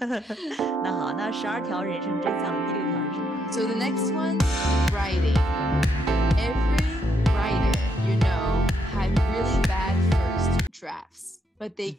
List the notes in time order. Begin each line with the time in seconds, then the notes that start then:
0.59 F3 C4 D4 F4 A4 C5
2.26 G3 C4 E4 G4 A4
4.40 D3 C4 D4 F4 A4, kick, crash
4.64 D2
4.88 finger snap, kick
5.12 D2
5.35 C4 D4 F4 A4, kick
5.59 D2
5.72 D2
5.83 finger snap, kick
6.07 A1 C3 A3 C4 E4 G4 A4
6.31 kick
6.55 A1
6.78 finger snap, kick
7.02 A1
7.26 C4 E4 G4 A4, kick
7.50 A1
7.63 A1
7.74 finger snap, kick
7.98 A2
8.21 F3 A3 E4 F4 G4 A4, kick
8.45 F1
8.69 finger snap, kick
8.93 F1
9.16 E4 F4 G4 A4, kick
9.40 F1
9.53 F1
9.64 finger snap, kick
9.88 F2
10.11 E4 F4 G4 A4, kick
10.36 F1
10.59 finger snap, kick